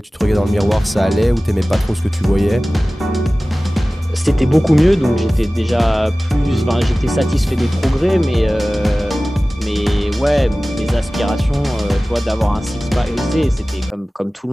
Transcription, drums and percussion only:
0.20 kick, shaker
0.35 closed hi-hat, high conga
0.46 snare, shaker
0.60 closed hi-hat, low conga
0.71 kick, snare, shaker
0.85 snare, closed hi-hat
0.97 high conga, shaker
1.11 closed hi-hat
1.22 kick, shaker
1.37 closed hi-hat
1.48 shaker
1.62 snare, closed hi-hat, high conga
1.73 kick, snare, shaker
1.88 closed hi-hat
1.98 shaker
2.13 snare, closed hi-hat
2.24 kick, shaker
2.38 closed hi-hat, high conga
2.49 snare, shaker
2.64 closed hi-hat, low conga
2.75 kick, snare, shaker
2.89 closed hi-hat
3.00 high conga, shaker
3.15 closed hi-hat
3.26 kick, shaker
3.40 snare, closed hi-hat, low conga
3.51 snare, open hi-hat
3.65 snare, closed hi-hat, high conga
3.76 kick, snare, shaker
3.91 snare, closed hi-hat
4.02 shaker
4.16 closed hi-hat
4.28 kick, shaker
4.42 closed hi-hat, high conga
4.52 snare, shaker
4.67 closed hi-hat, low conga
4.78 kick, snare, shaker
4.92 snare, closed hi-hat
5.04 high conga, shaker
5.18 closed hi-hat
5.29 kick, shaker
5.43 closed hi-hat
5.55 shaker
5.69 snare, closed hi-hat, high conga
5.80 kick, snare, shaker
5.94 closed hi-hat
6.06 shaker
6.20 snare, closed hi-hat
6.30 kick, shaker
6.45 closed hi-hat, high conga
6.56 snare, shaker
6.71 closed hi-hat, low conga
6.81 kick, snare, shaker
6.96 kick, closed hi-hat
7.07 high conga, shaker
7.21 closed hi-hat
7.33 kick, shaker
7.47 snare, closed hi-hat, low conga
7.58 snare, open hi-hat
7.72 snare, closed hi-hat, high conga
7.83 kick, snare, shaker
7.97 snare, closed hi-hat
8.10 shaker
8.23 closed hi-hat
8.34 kick, shaker
8.48 closed hi-hat, high conga
8.60 snare, open hi-hat, shaker
8.74 closed hi-hat, low conga
8.85 kick, snare, shaker
8.99 snare, closed hi-hat
9.10 open hi-hat, high conga, shaker
9.25 closed hi-hat
9.36 kick, shaker
9.50 closed hi-hat
9.61 open hi-hat, shaker
9.75 snare, closed hi-hat, high conga
9.86 kick, snare, shaker
10.01 closed hi-hat
10.12 open hi-hat, shaker
10.26 snare, closed hi-hat
10.38 kick, shaker
10.52 closed hi-hat, high conga
10.63 snare, open hi-hat, shaker
10.77 closed hi-hat, low conga
10.88 kick, snare, shaker
11.03 closed hi-hat
11.14 open hi-hat, high conga, shaker
11.28 closed hi-hat
11.39 kick, shaker
11.53 snare, closed hi-hat, low conga
11.65 snare, open hi-hat
11.79 snare, closed hi-hat, high conga
11.90 kick, snare, shaker
12.04 snare, closed hi-hat
12.16 open hi-hat, shaker
12.30 closed hi-hat
12.41 kick, shaker
12.55 closed hi-hat, high conga
12.66 snare, open hi-hat, shaker
12.81 closed hi-hat, low conga
12.92 kick, snare, shaker
13.06 snare, closed hi-hat
13.17 open hi-hat, high conga, shaker
13.32 closed hi-hat
13.43 kick, shaker
13.57 closed hi-hat
13.68 open hi-hat, shaker
13.82 snare, closed hi-hat, high conga

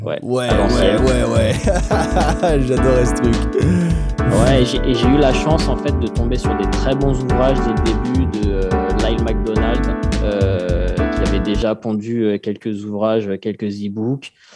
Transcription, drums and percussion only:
0.50 kick, closed hi-hat
0.70 closed hi-hat
0.79 closed hi-hat
0.98 kick, closed hi-hat
1.07 snare, clap, closed hi-hat
1.27 closed hi-hat
1.36 kick, closed hi-hat
1.54 closed hi-hat
1.64 kick, closed hi-hat
1.83 closed hi-hat
1.92 kick, closed hi-hat
2.11 closed hi-hat
2.20 snare, clap, closed hi-hat
2.40 closed hi-hat
2.49 closed hi-hat
2.68 closed hi-hat
2.77 kick, closed hi-hat
2.96 closed hi-hat
3.05 closed hi-hat
3.24 kick, closed hi-hat
3.33 snare, clap, closed hi-hat
3.53 closed hi-hat
3.62 kick, closed hi-hat
3.81 closed hi-hat
3.90 kick, closed hi-hat
4.09 closed hi-hat
4.18 kick, closed hi-hat
4.37 closed hi-hat
4.46 snare, clap, closed hi-hat
4.66 closed hi-hat
4.75 closed hi-hat
4.94 closed hi-hat
5.03 kick, closed hi-hat
5.22 closed hi-hat
5.31 closed hi-hat
5.50 kick, closed hi-hat
5.59 snare, clap, closed hi-hat
5.79 closed hi-hat
5.88 kick, closed hi-hat
6.07 closed hi-hat
6.16 kick, closed hi-hat
6.35 closed hi-hat
6.44 kick, closed hi-hat
6.63 closed hi-hat
6.73 snare, clap, closed hi-hat
6.92 closed hi-hat
7.01 closed hi-hat
7.20 closed hi-hat
7.29 kick, closed hi-hat
7.49 closed hi-hat
7.58 closed hi-hat
7.77 kick, closed hi-hat
7.86 snare, clap, closed hi-hat
8.05 snare, closed hi-hat
8.15 kick, closed hi-hat
8.34 snare, closed hi-hat
8.43 kick, closed hi-hat
8.62 closed hi-hat
8.71 kick, closed hi-hat
8.90 closed hi-hat
8.99 snare, clap, closed hi-hat
9.18 kick, closed hi-hat
9.28 closed hi-hat
9.47 closed hi-hat
9.56 kick, closed hi-hat
9.75 closed hi-hat
9.84 closed hi-hat
10.03 kick, closed hi-hat
10.12 snare, clap, closed hi-hat
10.32 closed hi-hat
10.41 kick, closed hi-hat
10.60 closed hi-hat
10.69 kick, closed hi-hat
10.88 closed hi-hat
10.97 kick, closed hi-hat
11.16 closed hi-hat
11.26 snare, clap, closed hi-hat
11.45 closed hi-hat
11.55 closed hi-hat

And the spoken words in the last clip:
Ouais, ouais, ouais, ouais, J'adorais ce truc. ouais, et j'ai eu la chance en fait de tomber sur des très bons ouvrages dès le début de Lyle McDonald, qui avait déjà pondu quelques ouvrages, quelques e-books.